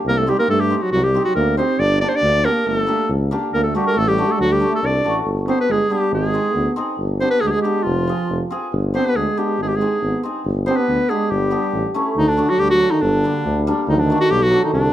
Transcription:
0.05 C2 A#3 A#4
0.18 A3 A4
0.27 G3 C4 D#4 G4
0.39 A#3 A#4
0.48 G2 A3 A4
0.60 G4
0.70 C4 D#4 G4
0.77 G4
0.82 F#3 F#4
0.92 C2 F#3 F#4
1.03 G3 G4
1.15 C4 D#4 G4
1.24 F#3 F#4
1.35 D2 A#3 A#4
1.57 C4 D#4 G4 C5
1.79 G1 D4 D5
2.01 A#3 D4 G4 D5
2.08 C5
2.15 D4 D5
2.22 D2
2.44 A#3 D4 G4 A#4
2.65 G1 A3 A4
2.87 A3 A#3 D4 G4
3.09 C#2
3.31 A#3 D4 G4
3.53 D2 A#3 A#4
3.63 A3 A4
3.75 G3 A3 D4 F#4 G4
3.87 A#4
3.96 A1 A3 A4
4.07 G3 G4
4.18 A3 D4 F#4
4.29 A3 A4
4.40 D2 F#3 F#4
4.51 G3 G4
4.60 A3 D4 A4
4.70 A3
4.75 A4
4.82 C2 D4 D5
5.04 A1 A3 D4 F#4
5.26 G1
5.48 B3 C4 D4 G4 C5
5.58 B3 B4
5.69 G1 G#3 G#4
5.89 G3 B3 D4 G4
6.11 G#1 G#3 G#4
6.34 C4 D#4 G#4
6.55 D2 B3
6.76 C4 D#4 G#4
6.99 G1
7.19 B3 C4 D4 G4 C5
7.30 B3 B4
7.41 D2 G#3 G#4
7.47 G4 G#4
7.53 G#3
7.62 B3 D4 G4
7.83 F1 F3 F4
8.07 C4 F4 G#4
8.29 F1
8.51 C4 F4 G#4
8.73 G1
8.94 B3 C4 D4 G4 C5
9.06 B3 B4
9.15 D2 G#3 G#4
9.37 B3 D4 G4
9.59 G#1 G#3 G#4
9.68 G4
9.76 G#3 G#4
9.81 C4 D#4 G#4
10.02 G#1 B3
10.23 C4 D#4 G#4
10.44 G1
10.66 B3 C4 D4 G4 C5
10.76 B3 B4
10.88 D2
11.09 G#3 B3 D4 G4 G#4
11.30 G1 G3 G4
11.51 B3 D4 G4
11.73 A1
11.94 A3 C#4 E4
12.16 D2 D#3 D#4
12.28 D3 D4
12.37 F#3 A3 D4
12.49 F#3 F#4
12.58 D2 G3 G4
12.70 F#3 F#4
12.80 F#3 A3 D4
12.91 D#3 D#4
13.01 G1 D3 D4
13.24 G3 A#3 D4
13.46 D2
13.67 G3 A#3 D4
13.88 D2 D#3 D#4
13.96 F#3 D4
14.02 D#3
14.10 F#3 A3 D4
14.21 F#4
14.30 B1 G3 G4
14.42 F#3 F#4
14.51 F#3 A3 D4
14.64 D#3 D#4
14.73 C2 D3 D4

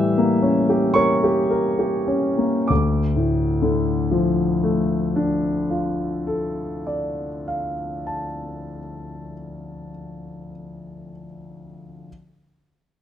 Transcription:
Already playing: A2 E3 G3 E5 E6
0.18 A#3
0.42 C#4
0.69 G4
0.94 A#4 C#5 C#6
1.24 G4
1.50 A#4
1.79 G4
2.08 C#4
2.38 A#3
2.68 D2 D6
3.15 A2
3.62 D3
4.11 F3
4.63 A3
5.16 D4
5.70 F4
6.27 A4
6.87 D5
7.48 F5
8.07 A5

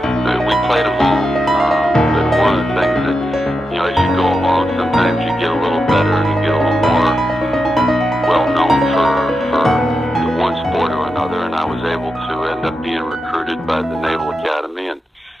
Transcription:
0.03 B1
0.16 D#4
0.27 F#4
0.40 D#5
0.52 B5
0.63 F#5
0.76 D#5
0.87 F#4
1.00 C#2
1.11 D#4
1.24 F4
1.36 D#5
1.47 B5
1.60 F5
1.71 D#5
1.84 F4
1.94 D#1 D#2
2.07 D#4
2.21 F#4
2.32 D#5
2.45 B1
2.57 D#4
2.69 F#4
2.82 D#5
2.95 C#2
3.08 C#4
3.21 F#4
3.34 C#5
3.46 C#2
3.59 C#4
3.71 F4
3.84 C#5
3.96 F#1 F#2 A#5
4.09 C#4 C#5
4.22 F#5
4.33 A#5
4.45 C#5
4.57 C#4 B4
4.69 B3 C#5
4.81 C#4 F#5
4.93 A#1 A#2 A#5
5.05 C#4 C#5
5.18 F#5
5.30 A#5
5.42 C#5
5.54 C#4 B4
5.66 B3 C#5
5.78 C#4 F#5
5.88 G#1 G#2 B5
6.01 D#4 D#5
6.12 G#5
6.25 B5
6.37 D#5
6.49 D#4 C#5
6.60 C#4 D#5
6.71 D#4 G#5
6.83 B1 B5
6.95 D#4 D#5
7.07 G#5
7.18 B5
7.30 D#5
7.41 D#4 C#5
7.53 C#4 D#5
7.65 D#4 G#5
7.76 B1 B5
7.88 D#4 D#5
8.01 F#5
8.12 B5
8.23 D#5
8.36 D#4 C#5
8.47 C#4 D#5
8.58 D#4 F#5
8.70 C#2 A#5
8.82 C#4 C#5
8.93 E5
9.05 A#5
9.17 C#5
9.29 C#4 B4
9.40 B3 C#5
9.53 C#4 E5
9.64 D#1 D#2 F#5
9.78 B3 B4
9.90 F#5
10.02 B4
10.15 E2 G#5
10.27 B3 B4
10.40 E5
10.52 G#5
10.63 F#1 F#2 F#5
10.78 B3 B4
10.90 D#5
11.03 F#5
11.16 F#2 F#5
11.29 A#3 A#4
11.42 C#5
11.55 F#5
11.66 B1
11.79 B3
11.91 D#5
12.03 F#5
12.15 D#6
12.27 F#5
12.39 D#5
12.51 F#4
12.63 D#2
12.75 B3
12.87 F#5
12.99 B4
13.11 F#6
13.23 F#5
13.35 F#4
13.47 B3
13.59 E2
13.72 B3
13.83 E5
13.95 G#5
14.07 E6
14.19 G#5
14.32 E5
14.43 G#4

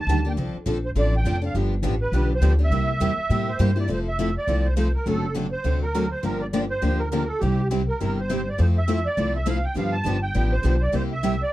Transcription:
0.00 A5
0.07 D2 D#3 G3 A#3 D4 G4
0.25 A#3 D4 G4 G5
0.37 C2 F3 C4 D4 A4
0.54 muted upright bass stroke
0.66 A#1 F3 C4 D4 A4
0.85 C5
0.95 A1 F3 C4 D4 A4 D5
1.16 G5
1.25 F1 F3 C4 D4 A4
1.42 C4 D4 A4
1.46 F5
1.54 G1 D3 F3 B3 D4 G4
1.83 A1 D3 F3 B3 D4 G4
2.01 B4
2.12 B1 D3 F3 B3 D4 G4
2.35 C5
2.41 D2 D3 F3 B3 D4 G4
2.59 B3 D4 G4
2.64 E5
2.70 C2 C3 G3 A#3 E4 G4
3.00 E2 C3 G3 A#3 E4 G4
3.17 muted upright bass stroke
3.30 A2 C3 G3 A#3 E4 G4
3.49 C5
3.59 G2 C3 G3 A#3 E4 G4
3.76 A#3 E4 G4 D5
3.88 F1 F3 A3 C4 E4 A4
3.92 C5
4.08 E5
4.19 F3 A3 C4 E4 A4
4.38 D5
4.47 C2 F3 A3 C4 E4 A4
4.66 C5
4.76 F3 A3 C4 E4 A4 C5
4.95 A#4
5.06 F#1 C3 F#3 A3 C4 D4 F#4 A4
5.35 C3 F#3 A3 C4 D4 F#4 A4
5.52 C5
5.64 D2 C3 F#3 A3 C4 D4 F#4 A4
5.83 A#4
5.94 C3 F#3 A3 C4 D4 F#4 A4
6.11 C5
6.23 G1 D3 F3 A#3 D4 G4 A#4
6.41 D5
6.53 D3 F3 A#3 D4 G4 D5
6.70 C5
6.82 D2 D3 F3 A#3 D4 G4
6.99 A#4
7.10 D3 F3 A#3 D4 G4 A#4
7.28 A4
7.40 C2 C3 G3 C4 E4 G4
7.71 C3 G3 C4 E4 G4
7.88 A#4
8.00 G1 C3 G3 C4 E4 G4 A#4
8.20 C5
8.29 C3 G3 C4 E4 G4
8.49 D5
8.58 F2 F3 A3 C4 E4 A4 C5
8.78 E5
8.88 F3 A3 C4 E4 A4
9.06 D5
9.17 C2 F3 A3 C4 E4 A4
9.36 E5
9.46 F3 A3 C4 E4 A4 F5
9.64 G5
9.75 G2 D3 F3 B3 D4 G4 F5
9.92 A5
10.05 G1 D3 F3 B3 D4 G4
10.23 G5
10.34 A1 D3 F3 B3 D4 G4
10.52 C5
10.64 B1 D3 F3 B3 D4 G4
10.82 D5
10.92 C2 C3 G3 A#3 E4 G4 C5
11.13 E5
11.23 C3 G3 A#3 E4 G4
11.43 D5

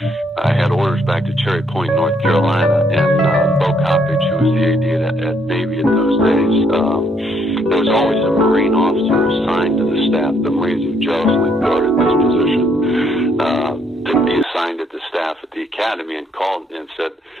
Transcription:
Already playing: D5
0.44 A2 C#3 G3
1.88 C#5
2.24 A2 G3 C#4 B4
2.62 D5
2.96 C#3 D3 F#3 C#5
3.19 E5
3.27 E5
3.34 D5
3.90 C#5
4.40 B2 A3 D#4
5.84 A3 C#4 E4 G4 B4
6.19 A3 C#4 E4 G4 A4
7.66 G4 B4
7.87 A4 C#5
8.02 C#5 E5
8.23 G4 B4
8.37 A3 C#4 E4 F#4 A4
9.09 A3 C#4 E4 F#4
9.13 B4
11.24 A3 C#4 E4 F#4 B4
11.61 B3 D4 E4 F#4
11.65 A4
11.97 B3 D4 E4 F4 A4
12.06 F#4
14.13 B3 D4 E4 F#4 A4

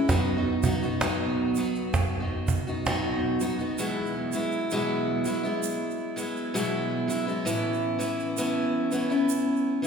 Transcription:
Already playing: C#4
0.09 B2 F#3 B3 D#4 F#4, cajon bass, cajon slap, shaker
0.37 B3 D#4 F#4
0.63 F#3 B3 D#4 F#4, cajon bass, shaker
0.82 B3 D#4 F#4, shaker
1.01 B2 F#3 B3 D#4 F#4, cajon slap, shaker
1.55 F#3 B3 D#4 F#4, cajon slap, shaker
1.75 shaker
1.94 cajon bass, cajon slap, shaker
2.20 B3 D#4 F#4
2.48 cajon bass, shaker
2.67 B3 D#4 F#4, shaker
2.86 B2 F#3 B3 D#4 F#4, cajon slap, shaker
3.40 F#3 B3 D#4 F#4, cajon slap, shaker
3.59 B3 D#4 F#4, cajon slap, shaker
3.78 E2 B2 F#3 G#3 B3 E4, shaker
4.06 shaker
4.32 F#3 G#3 B3 E4, shaker
4.52 shaker
4.71 E2 B2 F#3 G#3 B3 E4, shaker
5.25 F#3 G#3 B3 E4, shaker
5.43 F#3 G#3 B3 E4, shaker
5.63 shaker
5.91 shaker
6.16 F#3 G#3 B3 E4, shaker
6.36 shaker
6.54 E2 B2 F#3 G#3 B3 E4, shaker
7.08 F#3 G#3 B3 E4, shaker
7.27 F#3 G#3 B3 E4, shaker
7.45 A2 E3 B3 C#4 E4, shaker
7.74 shaker
7.99 E3 B3 C#4 E4, shaker
8.19 shaker
8.37 A2 E3 B3 C#4 E4, shaker
8.92 E3 B3 C#4 E4, shaker
9.10 B3 C#4 E4, shaker
9.29 shaker
9.56 shaker
9.82 E3 B3

